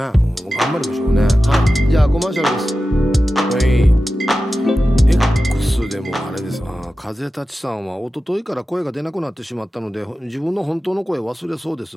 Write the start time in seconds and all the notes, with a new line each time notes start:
0.14 A1 A3 C4 G4, kick
0.37 closed hi-hat
0.51 claves
0.60 clap
0.84 closed hi-hat
1.07 E1
1.30 A1, kick, closed hi-hat
1.44 closed hi-hat
1.53 clap
1.67 kick, closed hi-hat, claves
1.75 G1, closed hi-hat, claves
1.99 G1 G3 D4 F#4 A4 B4, kick
2.22 closed hi-hat
2.36 claves
2.45 clap
2.68 closed hi-hat
2.91 D1
3.14 kick, closed hi-hat
3.28 closed hi-hat
3.37 clap
3.51 closed hi-hat
3.60 B1, closed hi-hat
3.83 A1 A3 C4 G4, kick
4.07 closed hi-hat
4.20 claves
4.29 clap
4.53 closed hi-hat
4.65 A3 E4 G4
4.69 C5
4.76 E1
4.98 A1, kick, closed hi-hat
5.12 closed hi-hat
5.22 clap
5.36 kick, closed hi-hat, claves
5.45 G1, closed hi-hat, claves
5.68 C2 C3 G3 D4 E4, kick
5.82 claves
5.91 closed hi-hat
6.05 claves
6.14 clap
6.37 closed hi-hat
6.50 C3 A3 E4
6.54 C5
6.60 G1
6.83 kick, closed hi-hat
6.97 C2, closed hi-hat
7.06 clap
7.20 closed hi-hat
7.30 closed hi-hat